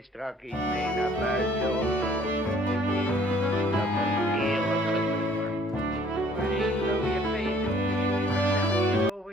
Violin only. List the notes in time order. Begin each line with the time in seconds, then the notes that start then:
0.52 F#5
1.17 E5
1.82 D5
2.45 C#5
2.67 B4
2.89 A4
3.10 B4
3.73 G#4
4.41 C#5
6.38 B4
7.03 A4
7.66 B4
8.29 D5
8.94 C#5